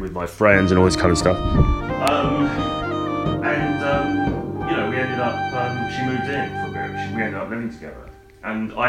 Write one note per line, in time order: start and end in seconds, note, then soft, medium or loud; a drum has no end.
0.51 4.59 G2 medium
0.51 4.60 D3 medium
0.51 0.86 D#4 medium
0.51 0.81 D#5 medium
0.51 frame drum medium
0.79 2.85 F4 medium
0.79 0.89 F5 medium
0.87 1.10 D#4 medium
0.87 1.07 D#5 medium
0.87 frame drum medium
1.04 1.26 D4 medium
1.04 1.23 D5 medium
1.20 1.60 D#4 medium
1.20 1.58 D#5 medium
1.20 frame drum medium
1.37 frame drum soft
1.54 2.06 D4 medium
1.54 1.80 D5 medium
1.54 frame drum medium
1.81 2.41 A#3 medium
1.81 1.91 A#4 medium
1.89 5.89 C4 medium
1.89 2.09 C5 medium
1.89 frame drum medium
2.06 2.21 D4 medium
2.06 2.15 D5 medium
2.14 2.22 D#5 medium
2.20 2.65 D4 medium
2.20 2.43 D5 medium
2.20 frame drum medium
2.41 6.70 A#3 medium
2.41 2.56 A#4 medium
2.41 frame drum soft
2.57 2.92 D#4 medium
2.57 2.81 D#5 medium
2.57 frame drum medium
2.82 3.45 F4 medium
2.82 2.93 F5 medium
2.91 3.17 D#4 medium
2.91 3.09 D#5 medium
3.07 3.35 D4 medium
3.07 3.24 D5 medium
3.25 6.89 D#4 medium
3.25 3.33 D#5 medium
3.25 frame drum medium
3.42 6.81 F4 medium
3.42 3.51 F5 medium
3.42 frame drum soft
3.59 4.61 G4 medium
3.59 4.39 G5 medium
3.59 frame drum medium
3.93 frame drum medium
4.10 frame drum soft
4.27 frame drum medium
4.44 frame drum soft
4.55 4.68 G#4 medium
4.61 7.37 G2 medium
4.61 7.37 D3 soft
4.61 8.04 G4 medium
4.61 7.34 G5 medium
4.61 frame drum medium